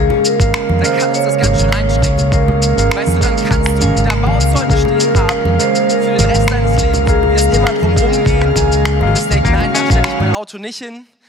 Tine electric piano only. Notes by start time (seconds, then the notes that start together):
Already playing: C#3 G#3 A#4 F5
0.38 C#3 G#3 A#4 F5
0.82 C#3 G#3 A#4 F5
1.42 C#3 G#3 A#4 F5
1.87 C#3 G#3 A#4 F5
2.30 C#3 G#3 A#4 F5
2.76 C#3 G#3 A#4 F5
3.19 C#3 G#3 A#4 F5
3.79 C#3 G#3 A#4 F5
4.24 C#3 G#3 A#4 F5
4.68 C#3 G#3 A#4 F5
5.13 C#3 G#3 A#4 F5
5.57 C#3 G#3 A#4 F5
6.17 C#3 G#3 A#4 F5
6.62 C#3 G#3 A#4 F5
7.06 C#3 G#3 A#4 F5
7.51 C#3 G#3 A#4 F5
7.95 C#3 G#3 A#4 F5
8.54 C#3 G#3 A#4 G#5
8.99 C#3 G#3 A#4 F5
9.43 D#3 C#4 F#4 F5
9.88 D#3 C#4 F#4 F5